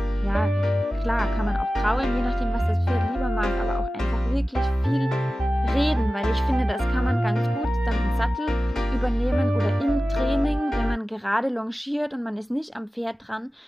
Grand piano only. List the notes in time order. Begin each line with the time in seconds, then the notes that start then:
Already playing: A#3 D4 F4 G4 A#4
0.63 A#3 D4 F4 G4 A#4
1.19 A#3 D4 F4 G4 A#4
1.75 A#3 D4 F4 G4 A#4
2.03 G3 C4 F4 G4 C5
2.87 G3 C4 F4 G4 C5
3.43 G3 C4 F4 G4 C5
3.99 G3 C4 F4 G4 C5
4.55 G3 C4 E4 G4 C5
5.11 G3 C4 E4 G4 C5
5.67 G3 C4 E4 G4 C5
6.23 G3 C4 E4 G4 C5
6.79 A#3 C4 D4 F4 A#4
7.35 A#3 C4 D4 F4 A#4
7.91 A#3 C4 D4 F4 A#4
8.47 A#3 C4 D4 F4 A#4
8.75 A#3 D4 F4 G4 A#4
9.60 A#3 D4 F4 G4 A#4
10.16 A#3 D4 F4 G4 A#4
10.72 A#3 D4 F4 G4 A#4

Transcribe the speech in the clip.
Ja, klar, kann man auch kraulen, je nachdem, was das Pferd lieber mag, aber auch einfach wirklich viel reden, weil ich finde, das kann man ganz gut dann im Sattel übernehmen oder im Training, wenn man gerade longiert und man ist nicht am Pferd dran